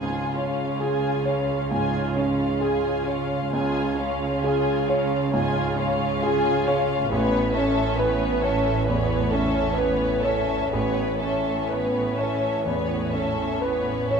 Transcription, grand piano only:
0.00 1.68 C#2 soft
0.36 1.08 C#4 soft
0.80 1.53 G#4 soft
1.25 1.98 C#5 soft
1.71 2.44 G#2 soft
2.17 2.89 C#4 soft
2.61 3.34 G#4 soft
3.07 3.80 C#5 soft
3.53 5.30 C#2 soft
3.98 4.71 C#4 soft
4.44 5.16 G#4 soft
4.89 5.61 C#5 soft
5.34 6.05 G#2 soft
5.79 6.49 C#4 soft
6.23 6.93 G#4 soft
6.68 7.11 C#5 soft
7.12 8.84 A1 soft
7.56 8.26 C#4 soft
7.99 8.70 B4 soft
8.44 9.15 C#5 soft
8.88 9.60 E2 soft
9.33 10.06 C#4 soft
9.78 10.54 B4 soft
10.24 11.02 C#5 soft
10.73 12.62 A1 soft
11.22 11.99 C#4 soft
11.70 12.46 B4 soft
12.19 12.95 C#5 soft
12.66 13.42 E2 soft
13.14 13.90 C#4 soft
13.62 14.19 B4 soft
14.11 14.19 C#5 soft

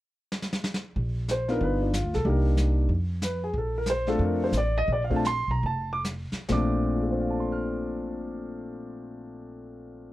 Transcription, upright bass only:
0.96 1.57 A#1 medium
1.60 2.00 G1 medium
2.04 2.13 D2 medium
2.15 2.24 B1 medium
2.25 2.86 C2 medium
2.89 3.50 F2 medium
3.53 4.16 A#1 medium
4.19 4.50 F2 medium
4.52 4.85 A1 medium
4.88 5.44 A#1 medium
5.48 5.62 B1 medium
5.63 6.28 F1 medium
6.32 muted upright bass stroke soft
6.49 10.12 A#1 medium

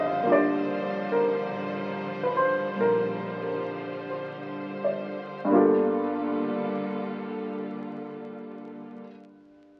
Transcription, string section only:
0.00 5.46 D3 medium
0.00 5.48 F3 medium
0.00 5.48 G3 medium
0.00 5.48 F4 medium
0.00 5.47 C5 medium
5.50 9.02 D3 medium
5.50 9.01 G3 medium
5.50 9.01 A#3 soft
5.50 9.02 F4 medium
5.50 9.03 A4 medium

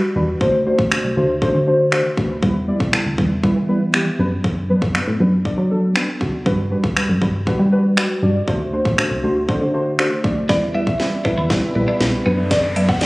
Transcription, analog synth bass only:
0.16 0.35 E2 medium
0.41 0.70 D2 loud
0.79 0.98 A1 medium
1.04 1.14 C2 medium
1.17 1.46 D2 medium
1.54 2.03 D3 loud
2.17 2.37 D2 medium
2.43 2.72 E2 loud
2.80 3.00 B1 medium
3.06 3.15 D2 medium
3.18 3.47 E2 medium
3.56 4.05 E3 loud
4.19 4.38 F#2 medium
4.44 4.73 F#2 loud
4.82 5.01 F#2 medium
5.07 5.17 A2 medium
5.20 5.49 F#2 medium
5.58 6.06 F#3 loud
6.21 6.40 D2 medium
6.46 6.75 G2 loud
6.84 7.03 D2 medium
7.09 7.19 F#2 medium
7.22 7.51 G2 medium
7.59 8.08 G3 loud
8.22 8.42 G2 medium
8.48 8.77 D2 loud
8.85 9.05 A1 medium
9.11 9.20 C2 medium
9.23 9.52 D2 medium
9.61 10.10 D3 loud
10.24 10.44 B1 medium
10.49 11.08 E2 loud
11.25 11.35 E3 loud
11.38 11.57 E2 medium
11.75 11.85 B1 medium
12.01 12.20 B1 loud
12.26 13.03 F#2 medium

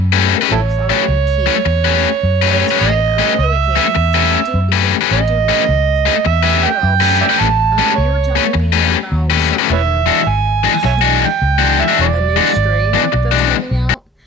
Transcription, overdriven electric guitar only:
0.13 0.35 A3 medium
0.13 0.35 C#4 medium
0.13 0.35 G4 loud
0.13 0.35 B4 loud
0.41 0.51 A3 medium
0.41 0.51 C#4 medium
0.41 0.51 G4 medium
0.41 0.51 B4 loud
0.90 1.02 A3 medium
0.90 1.02 C#4 medium
0.90 1.02 G4 medium
0.90 1.02 B4 medium
1.46 1.56 A3 medium
1.46 1.55 C#4 medium
1.46 1.55 G4 medium
1.46 1.55 B4 medium
1.56 muted overdriven electric guitar stroke medium
1.66 muted overdriven electric guitar stroke soft
1.85 2.08 A3 medium
1.85 2.08 C#4 medium
1.85 2.07 G4 medium
1.85 2.07 B4 medium
2.42 2.65 A3 medium
2.42 2.65 C#4 medium
2.42 2.65 G4 medium
2.42 2.64 B4 medium
2.71 2.87 A3 medium
2.71 2.87 C#4 medium
2.71 2.86 G4 medium
2.71 2.86 B4 medium
3.19 3.31 A3 medium
3.19 3.32 C#4 medium
3.19 3.32 G4 medium
3.19 3.32 B4 medium
3.76 3.86 A3 medium
3.76 3.86 C#4 medium
3.76 3.86 G4 medium
3.76 3.85 B4 medium
3.86 muted overdriven electric guitar stroke medium
3.95 muted overdriven electric guitar stroke soft
4.14 4.38 A3 medium
4.14 4.37 C#4 medium
4.14 4.37 G4 medium
4.14 4.37 B4 loud
4.72 4.95 A3 medium
4.72 4.95 C#4 medium
4.72 4.95 G4 medium
4.72 4.94 B4 loud
5.01 5.17 A3 medium
5.01 5.17 C#4 medium
5.01 5.16 G4 medium
5.01 5.16 B4 medium
5.49 5.61 A3 medium
5.49 5.61 C#4 medium
5.49 5.62 G4 medium
5.49 5.62 B4 medium
6.06 6.16 A3 medium
6.06 6.15 C#4 medium
6.06 6.14 G4 medium
6.06 6.14 B4 medium
6.15 muted overdriven electric guitar stroke soft
6.25 muted overdriven electric guitar stroke soft
6.43 6.67 A3 medium
6.43 6.66 C#4 medium
6.43 6.66 G4 medium
6.43 6.66 B4 medium
7.00 7.24 A3 medium
7.00 7.24 C#4 medium
7.00 7.24 G4 medium
7.00 7.23 B4 loud
7.29 7.46 A3 medium
7.29 7.46 C#4 medium
7.29 7.46 G4 medium
7.29 7.45 B4 medium
7.78 7.91 A3 medium
7.78 7.91 C#4 medium
7.78 7.91 G4 medium
7.78 7.91 B4 medium
8.36 8.45 A3 medium
8.36 8.44 C#4 medium
8.36 8.44 G4 medium
8.36 8.43 B4 medium
8.44 muted overdriven electric guitar stroke soft
8.54 muted overdriven electric guitar stroke soft
8.73 8.96 A3 medium
8.73 8.96 C#4 medium
8.73 8.96 G4 medium
8.73 8.95 B4 medium
9.30 9.53 A3 medium
9.30 9.53 C#4 medium
9.30 9.53 G4 loud
9.30 9.53 B4 medium
9.59 9.69 A3 medium
9.59 9.69 C#4 medium
9.59 9.69 G4 medium
9.59 9.69 B4 medium
10.06 10.19 E3 medium
10.06 10.20 G#3 medium
10.06 10.20 D4 medium
10.06 10.20 F#4 medium
10.64 10.74 E3 medium
10.64 10.73 G#3 medium
10.64 10.73 D4 medium
10.64 10.72 F#4 medium
10.73 muted overdriven electric guitar stroke soft
10.83 muted overdriven electric guitar stroke soft
11.01 11.25 E3 medium
11.01 11.25 G#3 medium
11.01 11.25 D4 medium
11.01 11.24 F#4 medium
11.58 11.82 E3 medium
11.58 11.82 G#3 medium
11.58 11.82 D4 medium
11.58 11.82 F#4 medium
11.88 12.05 E3 medium
11.88 12.04 G#3 medium
11.88 12.04 D4 medium
11.88 12.04 F#4 medium
12.36 12.49 E3 medium
12.36 12.49 G#3 medium
12.36 12.49 D4 medium
12.36 12.49 F#4 medium
12.94 13.03 E3 medium
12.94 13.03 G#3 medium
12.94 13.03 D4 medium
12.94 13.02 F#4 medium
13.03 muted overdriven electric guitar stroke medium
13.12 muted overdriven electric guitar stroke soft
13.31 13.55 E3 medium
13.31 13.55 G#3 medium
13.31 13.54 D4 medium
13.31 13.54 F#4 loud
13.90 13.94 E3 medium
13.90 13.94 G#3 medium
13.90 13.94 D4 medium
13.90 13.94 F#4 medium

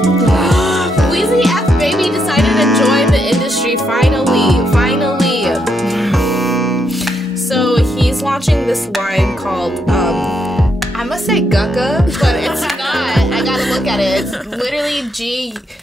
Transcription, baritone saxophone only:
0.04 0.14 F#2 soft
0.28 0.87 F#2 loud
0.98 1.37 D2 loud
1.68 1.88 E2 medium
1.92 2.31 G#2 medium
2.39 3.17 A2 loud
3.79 3.89 G#2 medium
4.03 4.22 G#2 medium
4.26 4.65 F#2 loud
4.73 5.12 G#2 loud
5.43 5.63 E2 medium
5.67 6.06 A#2 medium
6.13 6.92 B2 loud
7.54 7.64 G#2 soft
7.77 8.37 G#2 medium
8.48 8.87 A#2 medium
9.18 9.43 B2 medium
9.41 9.81 F2 medium
9.88 10.67 F#2 loud
11.29 11.38 C#2 soft
11.52 12.12 C#2 medium
12.23 12.62 D#2 medium
12.93 13.13 F2 medium
13.16 14.31 C2 loud

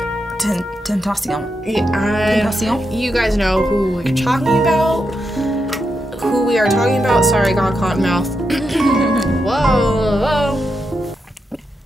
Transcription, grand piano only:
0.00 1.69 A#1 soft
0.00 1.70 A#3 soft
0.00 1.70 C#4 soft
0.00 1.71 F4 soft
1.28 1.72 F#4 medium
1.28 1.75 F#5 medium
1.75 4.43 F1 medium
1.75 4.43 F2 medium
1.75 3.54 G#4 medium
1.75 3.58 G#5 medium
2.22 2.94 G#3 medium
2.66 3.40 C4 medium
3.13 3.85 F4 medium
3.56 4.29 C4 medium
3.56 4.42 C5 medium
3.56 4.46 C6 medium
4.04 4.47 C3 medium
4.46 7.07 C#2 medium
4.46 6.20 A#4 medium
4.46 6.23 A#5 loud
4.92 5.63 G#3 medium
5.36 6.06 C#4 medium
5.80 6.50 F4 medium
6.22 6.94 C#4 medium
6.22 6.64 G#4 medium
6.22 6.67 G#5 medium
6.66 7.11 G#2 medium
6.66 7.08 G4 medium
6.66 7.10 G5 loud
7.09 9.61 A#1 medium
7.09 8.77 A#4 medium
7.09 8.80 A#5 loud
7.54 8.22 G#3 medium
7.96 8.64 C#4 medium
8.39 9.07 F4 medium
8.80 9.48 C#4 medium
8.80 8.88 C#6 loud
8.89 8.96 C6 medium
8.95 9.61 C#5 medium
8.95 9.64 C#6 loud
9.24 9.65 F2 medium
9.64 11.14 G#1 medium
9.64 11.14 C5 medium
9.64 11.14 C6 loud
10.07 10.74 G#3 medium
10.48 11.14 C4 medium
10.92 11.14 F4 medium

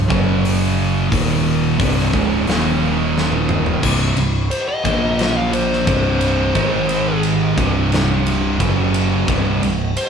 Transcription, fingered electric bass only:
0.10 1.08 F#1 loud
1.12 1.76 D#1 loud
1.80 2.11 C1 loud
2.14 2.45 C#1 loud
2.49 3.80 D#1 loud
3.83 4.15 C1 loud
4.17 4.49 C1 medium
4.85 5.83 A#1 loud
5.88 6.52 C1 loud
6.56 7.54 G#1 medium
7.58 8.56 C1 loud
8.60 9.24 F#1 loud
9.28 9.60 C1 loud
9.63 9.94 C1 medium

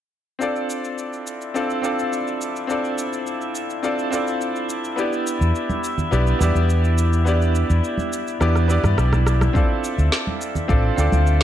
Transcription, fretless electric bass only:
5.41 5.50 E2 medium
6.12 6.32 B1 medium
6.41 6.51 E2 medium
6.55 7.62 E2 medium
7.70 7.79 E2 medium
8.41 8.77 E2 medium
8.84 8.93 G2 medium
8.97 9.48 B1 medium
9.98 10.08 D2 medium
10.69 10.89 A1 medium
10.98 11.08 D2 medium
11.12 11.43 D2 medium

